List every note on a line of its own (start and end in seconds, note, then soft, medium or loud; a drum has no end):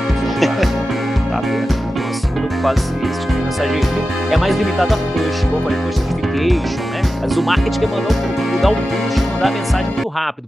0.00 0.12 A#2 loud
0.00 2.18 G#3 medium
0.00 2.18 A#3 medium
0.00 1.92 C#4 medium
0.00 2.18 C#4 medium
0.00 1.92 F4 medium
0.00 2.18 G#4 medium
0.00 1.92 A#4 loud
0.00 2.18 C#5 medium
0.09 0.29 A#1 medium
0.09 muted clean electric guitar stroke soft
0.09 kick loud
0.09 closed hi-hat medium
0.22 0.34 C#4 medium
0.22 0.35 F4 medium
0.22 0.35 G#4 medium
0.22 snare soft
0.35 0.55 A#2 medium
0.35 0.52 C#4 medium
0.35 0.48 F4 medium
0.35 0.47 G#4 medium
0.35 open hi-hat medium
0.49 muted clean electric guitar stroke medium
0.63 0.82 A#1 loud
0.63 kick loud
0.63 snare loud
0.63 clap medium
0.63 closed hi-hat medium
0.63 tambourine loud
0.76 muted clean electric guitar stroke soft
0.89 1.18 A#2 medium
0.89 1.11 C#4 medium
0.89 1.03 F4 medium
0.89 1.02 G#4 medium
0.89 open hi-hat medium
1.03 muted clean electric guitar stroke medium
1.16 1.35 A#1 medium
1.16 muted clean electric guitar stroke soft
1.16 kick loud
1.16 closed hi-hat medium
1.30 muted clean electric guitar stroke soft
1.43 1.62 A#2 medium
1.43 1.64 C#4 medium
1.43 1.56 F4 medium
1.43 1.55 G#4 medium
1.43 open hi-hat soft
1.56 muted clean electric guitar stroke soft
1.69 1.89 A#1 loud
1.69 kick medium
1.69 snare loud
1.69 clap loud
1.69 closed hi-hat medium
1.69 tambourine loud
1.83 muted clean electric guitar stroke soft
1.96 2.16 A#2 loud
1.96 2.17 C#4 medium
1.96 2.09 F4 medium
1.96 2.09 G#4 loud
1.96 open hi-hat medium
2.10 muted clean electric guitar stroke soft
2.23 2.42 F1 loud
2.23 6.46 F3 medium
2.23 6.46 C4 medium
2.23 6.47 D#4 medium
2.23 6.20 F4 medium
2.23 6.19 G#4 medium
2.23 6.46 G#4 medium
2.23 6.20 C5 loud
2.23 muted clean electric guitar stroke soft
2.23 kick loud
2.23 closed hi-hat medium
2.36 2.48 C4 medium
2.36 2.49 D#4 medium
2.36 2.50 G#4 medium
2.50 2.69 F2 medium
2.50 2.66 C4 medium
2.50 2.62 D#4 medium
2.50 2.63 A#4 medium
2.50 open hi-hat medium
2.63 muted clean electric guitar stroke soft
2.76 2.95 F1 medium
2.76 kick loud
2.76 snare medium
2.76 clap medium
2.76 closed hi-hat medium
2.76 tambourine loud
2.90 muted clean electric guitar stroke soft
3.03 3.23 F2 loud
3.03 3.24 C4 medium
3.03 3.16 D#4 medium
3.03 3.15 G#4 medium
3.03 open hi-hat medium
3.16 muted clean electric guitar stroke soft
3.28 3.49 F1 loud
3.28 6.45 C4 medium
3.28 3.51 C4 medium
3.28 3.42 D#4 medium
3.28 6.46 G#4 medium
3.28 3.41 G#4 loud
3.28 6.45 D#5 loud
3.28 kick loud
3.28 closed hi-hat medium
3.42 muted clean electric guitar stroke soft
3.56 3.75 F2 medium
3.56 muted clean electric guitar stroke soft
3.56 open hi-hat soft
3.69 3.81 C4 medium
3.69 3.82 D#4 medium
3.69 3.82 G#4 medium
3.82 4.02 F1 medium
3.82 kick loud
3.82 snare loud
3.82 clap medium
3.82 closed hi-hat medium
3.82 tambourine loud
3.96 4.07 C4 medium
3.96 4.08 D#4 medium
3.96 4.09 G#4 medium
4.09 4.28 F2 medium
4.09 4.26 C4 medium
4.09 4.22 D#4 medium
4.09 4.21 G#4 medium
4.09 open hi-hat medium
4.22 muted clean electric guitar stroke soft
4.36 4.55 F1 loud
4.36 muted clean electric guitar stroke soft
4.36 kick loud
4.36 closed hi-hat medium
4.48 4.60 C4 medium
4.48 4.61 D#4 medium
4.48 4.61 G#4 medium
4.48 snare soft
4.61 4.82 F2 medium
4.61 4.79 C4 medium
4.61 4.75 D#4 medium
4.61 4.74 G#4 medium
4.61 open hi-hat medium
4.75 muted clean electric guitar stroke medium
4.90 5.09 F1 loud
4.90 kick loud
4.90 snare medium
4.90 clap medium
4.90 closed hi-hat medium
4.90 tambourine medium
5.02 muted clean electric guitar stroke soft
5.16 5.44 F2 medium
5.16 5.37 C4 medium
5.16 5.29 D#4 medium
5.16 5.28 G#4 loud
5.16 open hi-hat medium
5.30 muted clean electric guitar stroke soft
5.42 5.62 F1 loud
5.42 muted clean electric guitar stroke soft
5.42 kick loud
5.42 closed hi-hat medium
5.56 muted clean electric guitar stroke soft
5.69 5.89 F2 medium
5.69 5.91 C4 medium
5.69 5.83 D#4 medium
5.69 5.82 G#4 medium
5.69 open hi-hat soft
5.83 muted clean electric guitar stroke soft
5.96 6.16 F1 medium
5.96 muted clean electric guitar stroke soft
5.96 kick loud
5.96 snare medium
5.96 tambourine medium
6.10 muted clean electric guitar stroke soft
6.10 high tom medium
6.23 6.42 F2 loud
6.23 6.37 C4 medium
6.23 6.36 D#4 medium
6.23 6.36 G#4 medium
6.23 mid tom medium
6.37 6.50 C4 soft
6.37 6.50 D#4 medium
6.37 6.50 G#4 medium
6.37 floor tom medium
6.49 6.69 A#1 medium
6.49 10.04 G#3 medium
6.49 10.04 A#3 medium
6.49 10.04 C#4 medium
6.49 muted clean electric guitar stroke soft
6.49 kick loud
6.49 splash medium
6.64 6.76 C#4 medium
6.64 6.77 F4 medium
6.64 6.78 G#4 medium
6.77 7.05 A#2 loud
6.77 6.94 C#4 medium
6.77 6.91 F4 medium
6.77 6.91 A#4 medium
6.77 open hi-hat medium
6.91 muted clean electric guitar stroke soft
7.03 7.32 A#1 loud
7.03 kick loud
7.03 snare medium
7.03 clap medium
7.03 closed hi-hat medium
7.03 tambourine loud
7.17 muted clean electric guitar stroke soft
7.30 7.49 A#2 loud
7.30 7.52 C#4 medium
7.30 7.44 F4 medium
7.30 7.43 G#4 medium
7.30 open hi-hat medium
7.44 muted clean electric guitar stroke soft
7.56 7.85 A#1 medium
7.56 10.04 C#4 medium
7.56 7.78 C#4 medium
7.56 7.71 F4 medium
7.56 10.04 G#4 medium
7.56 7.70 G#4 medium
7.56 10.04 A#4 medium
7.56 10.04 C#5 medium
7.56 10.04 F5 medium
7.56 kick loud
7.56 closed hi-hat medium
7.71 muted clean electric guitar stroke soft
7.84 8.02 A#2 loud
7.84 muted clean electric guitar stroke soft
7.84 open hi-hat soft
7.98 8.09 C#4 medium
7.98 8.10 F4 medium
7.98 8.10 G#4 medium
8.09 8.29 A#1 loud
8.09 muted clean electric guitar stroke soft
8.09 kick loud
8.09 snare loud
8.09 clap medium
8.09 closed hi-hat medium
8.09 tambourine loud
8.23 8.36 C#4 medium
8.23 8.36 F4 medium
8.23 8.37 G#4 medium
8.37 8.65 A#2 loud
8.37 8.54 C#4 medium
8.37 8.51 F4 medium
8.37 8.50 G#4 medium
8.37 open hi-hat medium
8.51 muted clean electric guitar stroke medium
8.63 8.82 A#1 loud
8.63 muted clean electric guitar stroke soft
8.63 kick loud
8.63 closed hi-hat medium
8.77 8.90 C#4 medium
8.77 8.90 F4 medium
8.77 8.90 G#4 medium
8.89 9.09 A#2 medium
8.89 9.07 C#4 medium
8.89 9.04 F4 medium
8.89 9.04 G#4 medium
8.89 open hi-hat medium
9.05 muted clean electric guitar stroke medium
9.17 9.36 A#1 medium
9.17 kick loud
9.17 snare loud
9.17 clap medium
9.17 closed hi-hat medium
9.17 tambourine loud
9.31 muted clean electric guitar stroke soft
9.44 9.72 A#2 medium
9.44 9.65 C#4 medium
9.44 9.57 F4 medium
9.44 9.56 G#4 medium
9.44 open hi-hat medium
9.57 muted clean electric guitar stroke medium
9.70 9.89 A#1 loud
9.70 muted clean electric guitar stroke soft
9.70 kick loud
9.70 closed hi-hat medium
9.84 muted clean electric guitar stroke soft
9.97 10.04 A#2 medium
9.97 10.04 C#4 medium
9.97 10.04 F4 medium
9.97 10.04 G#4 medium
9.97 open hi-hat soft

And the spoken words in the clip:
O pessoal tá. tá aberto aí. O OneSignal que faz esse, esse, tipo de mensageria é mais limitado a push, igual eu falei, push notification, né? Às vezes o marketing quer mandar o, mudar o push, mandar a mensagem muito rápido,